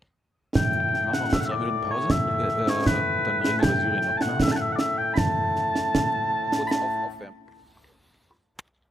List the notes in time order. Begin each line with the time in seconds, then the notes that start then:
0.55 A2 A3 G5, concert bass drum, snare
0.94 snare
1.13 F#5, snare
1.33 E5, concert bass drum, snare
1.41 F#5
1.45 E5
1.51 D5
1.91 C#5
2.10 E5, concert bass drum, snare
2.49 snare
2.67 C#5, snare
2.86 B4, concert bass drum, snare
3.44 snare
3.59 G5 A5, concert bass drum, snare
4.01 snare
4.17 A5, snare
4.22 F#5
4.40 E5, concert bass drum, snare
4.52 A5
4.56 F#5
4.61 E5
4.72 D5 F#5
4.79 E5, snare
4.98 G5
5.14 B5, concert bass drum, snare
5.18 A5
5.56 snare
5.75 snare
5.95 concert bass drum, snare
6.52 snare
6.67 A5 B5
6.71 snare